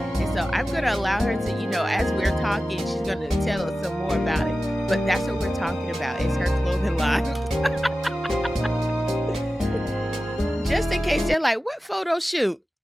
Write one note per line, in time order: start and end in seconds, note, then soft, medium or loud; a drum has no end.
0.00 0.13 A#1 medium
0.00 0.12 G2 medium
0.00 0.63 F3 medium
0.00 0.63 C4 medium
0.00 0.63 C#4 medium
0.00 0.93 A#4 loud
0.00 3.25 F5 medium
0.00 1.18 G5 medium
0.00 1.18 C6 medium
0.00 1.18 C#6 medium
0.14 1.21 A#1 loud
0.14 1.17 G2 medium
0.14 0.46 D#4 medium
0.14 kick medium
0.14 closed hi-hat soft
0.41 0.95 C#4 medium
0.41 closed hi-hat soft
0.67 1.15 F3 medium
0.67 1.16 C4 medium
0.67 1.16 C#4 medium
0.67 closed hi-hat soft
0.94 kick soft
0.94 cross-stick medium
0.94 closed hi-hat soft
1.13 1.21 G4 medium
1.19 2.22 G#2 medium
1.19 1.44 G#2 loud
1.19 1.72 F3 medium
1.19 1.72 A#3 medium
1.19 1.72 C4 medium
1.19 3.04 G#4 loud
1.19 3.28 A#4 medium
1.19 3.28 C6 medium
1.19 kick medium
1.19 closed hi-hat soft
1.25 1.79 C4 medium
1.46 1.95 G#2 medium
1.46 closed hi-hat soft
1.72 cross-stick medium
1.72 closed hi-hat soft
1.78 2.01 D#4 medium
1.98 2.23 D#2 medium
1.98 2.73 F3 medium
1.98 2.74 A#3 medium
1.98 2.74 C4 medium
1.98 kick soft
1.98 closed hi-hat soft
2.04 2.83 D#4 medium
2.25 3.26 D#2 loud
2.25 3.27 D#3 medium
2.25 kick medium
2.25 closed hi-hat soft
2.51 closed hi-hat soft
2.78 3.12 F3 medium
2.78 3.12 A#3 medium
2.78 3.12 C4 medium
2.78 cross-stick medium
2.78 closed hi-hat soft
2.82 3.36 A#3 medium
3.04 kick soft
3.04 closed hi-hat soft
3.30 3.55 D#2 loud
3.30 4.33 D#3 medium
3.30 3.82 G3 medium
3.30 3.83 A#3 soft
3.30 7.46 D4 medium
3.30 3.83 D4 medium
3.30 5.42 A#4 medium
3.30 9.56 G5 medium
3.30 7.46 D#6 medium
3.30 kick medium
3.30 cross-stick medium
3.30 closed hi-hat soft
3.35 3.88 D4 medium
3.56 4.05 D#2 medium
3.56 closed hi-hat soft
3.83 4.37 F4 loud
3.83 closed hi-hat soft
4.09 4.34 A#1 medium
4.09 4.84 G3 medium
4.09 4.84 A#3 medium
4.09 4.84 D4 medium
4.09 kick soft
4.09 cross-stick medium
4.09 closed hi-hat soft
4.35 5.41 A#1 loud
4.35 5.38 A#2 medium
4.35 4.66 D#4 loud
4.35 kick medium
4.35 closed hi-hat soft
4.62 5.42 D4 loud
4.62 closed hi-hat soft
4.88 5.22 G3 medium
4.88 5.22 A#3 medium
4.88 5.22 D4 medium
4.88 closed hi-hat soft
5.14 kick soft
5.14 cross-stick medium
5.14 closed hi-hat soft
5.40 6.43 F2 medium
5.40 5.65 F2 loud
5.40 5.93 D#3 soft
5.40 5.93 A#3 medium
5.40 5.97 C4 medium
5.40 5.93 D4 medium
5.40 7.52 C5 loud
5.40 7.48 A#5 medium
5.40 kick medium
5.40 closed hi-hat soft
5.66 6.15 F2 medium
5.66 closed hi-hat soft
5.94 6.23 A#3 medium
5.94 cross-stick medium
5.94 closed hi-hat soft
6.19 6.44 C2 loud
6.19 6.94 D#3 medium
6.19 6.94 A#3 medium
6.19 6.72 C4 medium
6.19 6.94 D4 medium
6.19 kick soft
6.19 closed hi-hat soft
6.45 7.51 C2 loud
6.45 7.48 C3 soft
6.45 kick medium
6.45 closed hi-hat soft
6.72 closed hi-hat soft
6.97 7.31 D#3 medium
6.97 7.32 A#3 medium
6.97 7.32 D4 medium
6.97 cross-stick medium
6.97 closed hi-hat soft
7.02 7.55 A#3 loud
7.24 kick soft
7.24 closed hi-hat soft
7.50 7.75 D#2 loud
7.50 8.53 D#3 medium
7.50 8.25 C#4 medium
7.50 8.08 C#4 medium
7.50 8.25 G4 medium
7.50 9.33 A#4 medium
7.50 8.25 C5 medium
7.50 9.59 F5 medium
7.50 9.58 C6 medium
7.50 9.59 D#6 medium
7.50 kick medium
7.50 cross-stick medium
7.50 closed hi-hat soft
7.76 8.25 D#2 medium
7.76 closed hi-hat soft
8.03 8.57 F4 loud
8.03 closed hi-hat soft
8.29 8.54 A#1 medium
8.29 9.03 C#4 medium
8.29 9.04 G4 medium
8.29 9.04 C5 medium
8.29 kick soft
8.29 cross-stick medium
8.29 closed hi-hat soft
8.55 9.60 A#1 loud
8.55 9.57 A#2 soft
8.55 9.39 D#4 loud
8.55 kick medium
8.55 closed hi-hat soft
8.82 closed hi-hat soft
9.07 9.55 C#4 medium
9.07 9.56 G4 medium
9.07 9.56 C5 medium
9.07 closed hi-hat soft
9.34 9.65 C#4 medium
9.34 kick soft
9.34 cross-stick medium
9.34 closed hi-hat soft
9.59 9.84 G#1 medium
9.59 10.62 G#2 medium
9.59 10.34 F3 medium
9.59 10.34 A#3 medium
9.59 10.35 C4 medium
9.59 10.61 G#4 loud
9.59 10.64 A#4 medium
9.59 10.64 C6 medium
9.59 11.34 F6 medium
9.59 kick medium
9.59 closed hi-hat soft
9.64 9.91 D#4 medium
9.86 10.35 G#1 medium
9.86 10.44 C4 medium
9.86 closed hi-hat soft
10.13 cross-stick medium
10.13 closed hi-hat soft
10.38 10.63 D#2 medium
10.38 11.13 G#3 medium
10.38 11.13 D4 medium
10.38 10.67 D4 medium
10.38 kick soft
10.38 closed hi-hat soft
10.65 11.34 E1 loud
10.65 11.34 E3 medium
10.65 11.34 E4 loud
10.65 11.34 G#4 medium
10.65 11.34 G#4 loud
10.65 11.34 D6 medium
10.65 kick medium
10.65 closed hi-hat soft
10.92 closed hi-hat soft
11.16 11.34 G#3 medium
11.16 11.34 D4 medium
11.16 11.34 F4 medium
11.16 cross-stick medium
11.16 closed hi-hat soft